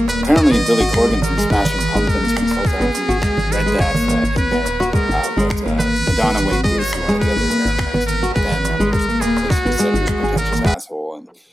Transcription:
0.08 fm bass D#1, nylon-string guitar A#3, muted trumpet B4, darbuka ka, darbuka tek, shaker
0.23 darbuka tek, shaker
0.36 muted trumpet D#5, kick, darbuka ka, shaker
0.43 muted trumpet C#5
0.51 fm bass G#1, nylon-string guitar B3, muted trumpet D#5, darbuka dum, shaker
0.66 darbuka ka, shaker
0.80 fm bass G#1, nylon-string guitar F#4, shaker
0.93 nylon-string guitar G#3, finger snap, kick, shaker
1.09 fm bass G#1, darbuka ka, shaker
1.22 muted trumpet A#4, darbuka dum, shaker
1.37 nylon-string guitar G#3, shaker
1.50 fm bass G#1, nylon-string guitar G#3, muted trumpet B4, kick, shaker
1.65 darbuka dum, shaker
1.79 darbuka tek, shaker
1.95 fm bass G#1, nylon-string guitar G#3, darbuka ka, shaker
2.07 muted trumpet A#4, kick, shaker
2.23 nylon-string guitar A#3, shaker
2.36 fm bass D#1, nylon-string guitar A#3, finger snap, darbuka ka, darbuka tek, shaker
2.51 darbuka tek, shaker
2.65 muted trumpet G#4, kick, shaker
2.80 fm bass G#1, nylon-string guitar B3, shaker
2.95 darbuka ka, shaker
3.08 fm bass G#1, nylon-string guitar F#4, shaker
3.22 nylon-string guitar G#3, finger snap, kick, shaker
3.37 fm bass G#1, darbuka dum, shaker
3.51 muted trumpet B4, darbuka ka, shaker
3.66 nylon-string guitar G#3, shaker
3.79 fm bass G#1, muted trumpet C#5, kick, shaker
3.94 nylon-string guitar A#3, darbuka dum, shaker
4.08 nylon-string guitar A#3, darbuka tek, shaker
4.23 fm bass G#1, darbuka ka, shaker
4.36 muted trumpet B4, kick, shaker
4.52 nylon-string guitar B3, shaker
4.65 fm bass D#1, darbuka ka, darbuka tek, shaker
4.80 nylon-string guitar F#4, darbuka tek, shaker
4.93 nylon-string guitar G#3, muted trumpet A#4, kick, darbuka ka, shaker
5.09 fm bass G#1, shaker
5.22 darbuka ka, shaker
5.37 fm bass G#1, nylon-string guitar G#3, shaker
5.50 finger snap, kick, shaker
5.66 fm bass G#1, nylon-string guitar A#3, darbuka ka, shaker
5.79 nylon-string guitar A#3, muted trumpet B4, darbuka dum, shaker
5.96 shaker
6.07 fm bass G#1, kick, shaker
6.23 nylon-string guitar B3, darbuka dum, shaker
6.36 darbuka tek, shaker
6.50 fm bass G#1, nylon-string guitar F#4, darbuka ka, shaker
6.63 nylon-string guitar G#3, muted trumpet D#5, kick, shaker
6.78 muted trumpet C#5, shaker
6.93 fm bass D#1, finger snap, darbuka ka, darbuka tek, shaker
7.08 nylon-string guitar G#3, darbuka tek, shaker
7.20 muted trumpet B4, kick, shaker
7.36 fm bass G#1, nylon-string guitar A#3, shaker
7.50 nylon-string guitar A#3, darbuka ka, shaker
7.65 fm bass G#1, shaker
7.79 finger snap, kick, shaker
7.94 fm bass G#1, nylon-string guitar B3, darbuka dum, shaker
8.06 muted trumpet A#4, darbuka ka, shaker
8.23 nylon-string guitar F#4, shaker
8.34 fm bass G#1, nylon-string guitar G#3, muted trumpet B4, kick, shaker
8.52 darbuka dum, shaker
8.65 darbuka tek, shaker
8.79 fm bass G#1, nylon-string guitar G#3, darbuka ka, shaker
8.92 muted trumpet A#4, kick, shaker
9.09 nylon-string guitar A#3, shaker
9.20 fm bass D#1, nylon-string guitar A#3, muted trumpet G#4, darbuka ka, darbuka tek, shaker
9.37 darbuka tek, shaker
9.49 muted trumpet F#4, kick, darbuka ka, shaker
9.65 fm bass G#1, nylon-string guitar B3, shaker
9.79 nylon-string guitar G#3, darbuka ka, shaker
9.94 fm bass G#1, nylon-string guitar D#4, shaker
10.07 nylon-string guitar G#3, finger snap, kick, shaker
10.22 fm bass G#1, nylon-string guitar G#4, darbuka ka, darbuka tek, shaker
10.36 muted trumpet A#4, darbuka dum, shaker
10.52 nylon-string guitar A#3, darbuka tek, shaker
10.64 fm bass G#1, nylon-string guitar G#3, muted trumpet B4, kick, shaker

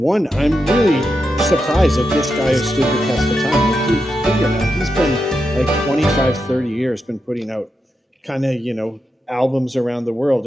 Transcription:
0.31 upright bass G1, steel-string acoustic guitar G2, fiddle D4
0.52 mandolin F#4
0.66 steel-string acoustic guitar D3 G3 B3 G4, five-string banjo G3 B3 D4, mandolin B3 G4 D5 G5
0.87 mandolin A#4
1.03 upright bass D2, steel-string acoustic guitar B2, mandolin B4
1.23 mandolin C5
1.38 steel-string acoustic guitar C3, five-string banjo G3 B3 D4, mandolin B3 G4 D5 G5, fiddle G4
1.59 mandolin D#5
1.74 upright bass D2, steel-string acoustic guitar D3, fiddle F#4, mandolin D5
2.09 steel-string acoustic guitar D3 A3 D4 F#4, mandolin A3 F#4 D5 A5, five-string banjo A3 D4
2.31 mandolin F5
2.46 upright bass A1, steel-string acoustic guitar A2, mandolin F#5
2.66 mandolin D5
2.80 steel-string acoustic guitar D3 A3 D4 F#4, mandolin A3 F#4 C5 D5 A5, five-string banjo A3 D4
3.00 steel-string acoustic guitar D4 F#4, mandolin E5
3.16 upright bass D2, steel-string acoustic guitar D3, mandolin F#5
3.37 mandolin A5
3.52 upright bass C2, steel-string acoustic guitar D3 A3 D4 F#4, mandolin A3 F#4 D5 A5 B5, five-string banjo A3 D4
3.73 mandolin G5
3.88 upright bass B1, steel-string acoustic guitar A2, mandolin F#5
4.08 mandolin A4
4.24 upright bass A1, steel-string acoustic guitar D3 A3 D4 F#4, mandolin A3 F#4 D5 A5, five-string banjo A3 D4
4.43 steel-string acoustic guitar D4 F#4, mandolin F#5
4.60 upright bass G1, steel-string acoustic guitar G2, fiddle G4, mandolin G5
4.81 mandolin F#5
4.95 steel-string acoustic guitar D3 G3 B3 G4, five-string banjo G3 B3 D4, mandolin B3 G4 D5 E5 G5
5.15 mandolin D#5
5.31 upright bass D2, steel-string acoustic guitar D3, mandolin D5
5.66 steel-string acoustic guitar D3 G3 B3 G4, five-string banjo G3 B3 D4, mandolin B3 G4 D5 G5, fiddle G4
5.86 steel-string acoustic guitar B3 G4
6.02 upright bass G1, steel-string acoustic guitar G2 B2 D3 G3 B3 G4, five-string banjo G3 B3, mandolin B3 G4 D5 G5, fiddle B4
6.07 five-string banjo D4 G4

